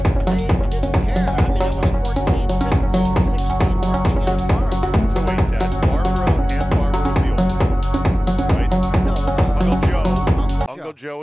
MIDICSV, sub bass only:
0, 0, Header, 1, 2, 480
1, 0, Start_track
1, 0, Tempo, 444444
1, 53, Time_signature, 4, 2, 24, 8
1, 11513, End_track
2, 0, Start_track
2, 0, Title_t, "Sub bass"
2, 0, Program_c, 0, 38
2, 176, Note_on_c, 0, 30, 76
2, 287, Note_off_c, 0, 30, 0
2, 293, Note_on_c, 0, 30, 104
2, 409, Note_off_c, 0, 30, 0
2, 416, Note_on_c, 0, 30, 83
2, 531, Note_off_c, 0, 30, 0
2, 656, Note_on_c, 0, 30, 73
2, 766, Note_off_c, 0, 30, 0
2, 773, Note_on_c, 0, 30, 97
2, 889, Note_off_c, 0, 30, 0
2, 896, Note_on_c, 0, 30, 77
2, 1011, Note_off_c, 0, 30, 0
2, 1136, Note_on_c, 0, 30, 81
2, 1247, Note_off_c, 0, 30, 0
2, 1253, Note_on_c, 0, 30, 95
2, 1370, Note_off_c, 0, 30, 0
2, 1376, Note_on_c, 0, 30, 87
2, 1491, Note_off_c, 0, 30, 0
2, 1616, Note_on_c, 0, 30, 75
2, 1727, Note_off_c, 0, 30, 0
2, 1733, Note_on_c, 0, 30, 94
2, 1850, Note_off_c, 0, 30, 0
2, 1856, Note_on_c, 0, 30, 85
2, 1971, Note_off_c, 0, 30, 0
2, 2096, Note_on_c, 0, 30, 82
2, 2207, Note_off_c, 0, 30, 0
2, 2213, Note_on_c, 0, 30, 97
2, 2329, Note_off_c, 0, 30, 0
2, 2336, Note_on_c, 0, 30, 82
2, 2451, Note_off_c, 0, 30, 0
2, 2576, Note_on_c, 0, 30, 77
2, 2686, Note_off_c, 0, 30, 0
2, 2693, Note_on_c, 0, 30, 104
2, 2809, Note_off_c, 0, 30, 0
2, 2816, Note_on_c, 0, 30, 77
2, 2931, Note_off_c, 0, 30, 0
2, 3056, Note_on_c, 0, 30, 79
2, 3167, Note_off_c, 0, 30, 0
2, 3173, Note_on_c, 0, 30, 99
2, 3289, Note_off_c, 0, 30, 0
2, 3296, Note_on_c, 0, 30, 83
2, 3411, Note_off_c, 0, 30, 0
2, 3536, Note_on_c, 0, 30, 74
2, 3647, Note_off_c, 0, 30, 0
2, 3653, Note_on_c, 0, 30, 95
2, 3770, Note_off_c, 0, 30, 0
2, 3777, Note_on_c, 0, 30, 85
2, 3891, Note_off_c, 0, 30, 0
2, 4016, Note_on_c, 0, 30, 78
2, 4127, Note_off_c, 0, 30, 0
2, 4133, Note_on_c, 0, 30, 105
2, 4250, Note_off_c, 0, 30, 0
2, 4256, Note_on_c, 0, 30, 82
2, 4371, Note_off_c, 0, 30, 0
2, 4496, Note_on_c, 0, 30, 79
2, 4607, Note_off_c, 0, 30, 0
2, 4613, Note_on_c, 0, 30, 98
2, 4730, Note_off_c, 0, 30, 0
2, 4736, Note_on_c, 0, 30, 80
2, 4851, Note_off_c, 0, 30, 0
2, 4976, Note_on_c, 0, 30, 78
2, 5087, Note_off_c, 0, 30, 0
2, 5094, Note_on_c, 0, 30, 102
2, 5210, Note_off_c, 0, 30, 0
2, 5217, Note_on_c, 0, 30, 85
2, 5331, Note_off_c, 0, 30, 0
2, 5456, Note_on_c, 0, 30, 74
2, 5567, Note_off_c, 0, 30, 0
2, 5573, Note_on_c, 0, 30, 97
2, 5690, Note_off_c, 0, 30, 0
2, 5696, Note_on_c, 0, 30, 80
2, 5811, Note_off_c, 0, 30, 0
2, 5937, Note_on_c, 0, 30, 76
2, 6047, Note_off_c, 0, 30, 0
2, 6054, Note_on_c, 0, 30, 103
2, 6170, Note_off_c, 0, 30, 0
2, 6176, Note_on_c, 0, 30, 85
2, 6291, Note_off_c, 0, 30, 0
2, 6416, Note_on_c, 0, 30, 76
2, 6527, Note_off_c, 0, 30, 0
2, 6533, Note_on_c, 0, 30, 94
2, 6649, Note_off_c, 0, 30, 0
2, 6656, Note_on_c, 0, 30, 81
2, 6771, Note_off_c, 0, 30, 0
2, 6896, Note_on_c, 0, 30, 78
2, 7006, Note_off_c, 0, 30, 0
2, 7013, Note_on_c, 0, 30, 99
2, 7129, Note_off_c, 0, 30, 0
2, 7135, Note_on_c, 0, 30, 80
2, 7251, Note_off_c, 0, 30, 0
2, 7376, Note_on_c, 0, 30, 76
2, 7486, Note_off_c, 0, 30, 0
2, 7493, Note_on_c, 0, 30, 98
2, 7609, Note_off_c, 0, 30, 0
2, 7616, Note_on_c, 0, 30, 87
2, 7731, Note_off_c, 0, 30, 0
2, 7855, Note_on_c, 0, 30, 80
2, 7966, Note_off_c, 0, 30, 0
2, 7973, Note_on_c, 0, 30, 101
2, 8089, Note_off_c, 0, 30, 0
2, 8095, Note_on_c, 0, 30, 85
2, 8210, Note_off_c, 0, 30, 0
2, 8336, Note_on_c, 0, 30, 74
2, 8446, Note_off_c, 0, 30, 0
2, 8453, Note_on_c, 0, 30, 104
2, 8569, Note_off_c, 0, 30, 0
2, 8576, Note_on_c, 0, 30, 79
2, 8691, Note_off_c, 0, 30, 0
2, 8816, Note_on_c, 0, 30, 76
2, 8926, Note_off_c, 0, 30, 0
2, 8933, Note_on_c, 0, 30, 97
2, 9049, Note_off_c, 0, 30, 0
2, 9056, Note_on_c, 0, 30, 81
2, 9171, Note_off_c, 0, 30, 0
2, 9296, Note_on_c, 0, 30, 77
2, 9407, Note_off_c, 0, 30, 0
2, 9413, Note_on_c, 0, 30, 97
2, 9529, Note_off_c, 0, 30, 0
2, 9536, Note_on_c, 0, 30, 87
2, 9651, Note_off_c, 0, 30, 0
2, 9776, Note_on_c, 0, 30, 77
2, 9887, Note_off_c, 0, 30, 0
2, 9893, Note_on_c, 0, 30, 101
2, 10009, Note_off_c, 0, 30, 0
2, 10016, Note_on_c, 0, 30, 86
2, 10131, Note_off_c, 0, 30, 0
2, 10256, Note_on_c, 0, 30, 75
2, 10367, Note_off_c, 0, 30, 0
2, 10373, Note_on_c, 0, 30, 100
2, 10490, Note_off_c, 0, 30, 0
2, 10496, Note_on_c, 0, 30, 80
2, 10611, Note_off_c, 0, 30, 0
2, 10736, Note_on_c, 0, 30, 77
2, 10847, Note_off_c, 0, 30, 0
2, 10853, Note_on_c, 0, 30, 100
2, 10970, Note_off_c, 0, 30, 0
2, 10976, Note_on_c, 0, 30, 81
2, 11091, Note_off_c, 0, 30, 0
2, 11216, Note_on_c, 0, 30, 73
2, 11327, Note_off_c, 0, 30, 0
2, 11333, Note_on_c, 0, 30, 99
2, 11450, Note_off_c, 0, 30, 0
2, 11456, Note_on_c, 0, 30, 81
2, 11513, Note_off_c, 0, 30, 0
2, 11513, End_track
0, 0, End_of_file